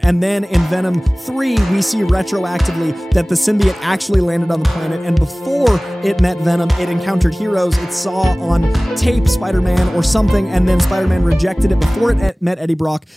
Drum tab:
CP |--x---x-|--x---x-|--x---x-|--x---x-|
BD |o-o-o-o-|o-o-o-o-|o-o-o-o-|o-o-o-o-|

CP |--x---x-|--x---x-|
BD |o-o-o-o-|o-o-o-o-|